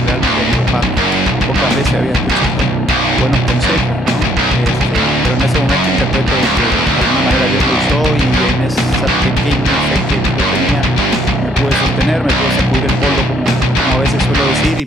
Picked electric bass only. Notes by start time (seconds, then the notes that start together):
0.08 B0
0.23 D1
0.54 B0
0.69 B0
0.83 B0
0.98 F#1
1.27 B0
1.41 B0
1.56 G1
1.72 B0
1.85 B0
2.15 B0
2.30 B0
2.45 B0
2.59 B0
2.88 B0
3.19 B0
3.34 B0
3.48 B0
3.63 F#1
3.78 B0
4.09 B0
4.22 B0
4.37 B0
4.52 B0
4.66 B0
4.81 B0
4.96 D1
5.25 B0
5.40 B0
5.55 B0
5.70 F#1
5.99 B0
6.13 B0
6.28 G1
6.44 C#1
6.58 B0
6.72 E1
6.87 D1
7.02 B0
7.32 G1
7.61 B0
7.90 B0
8.05 B0
8.19 B0
8.35 F#1
8.49 B0
8.81 B0
8.93 B0
9.08 B0
9.22 B0
9.37 B0
9.51 B0
9.67 D1
9.96 B0
10.10 B0
10.25 B0
10.40 F#1
10.70 B0
10.83 B0
10.98 G1
11.15 B0
11.28 B0
11.57 B0
11.72 B0
11.86 B0
12.01 B0
12.30 B0
12.59 B0
12.74 B0
12.89 B0
13.04 F#1
13.18 B0
13.48 B0
13.62 B0
13.77 B0
13.92 B0
14.06 B0
14.21 B0
14.36 D1
14.65 B0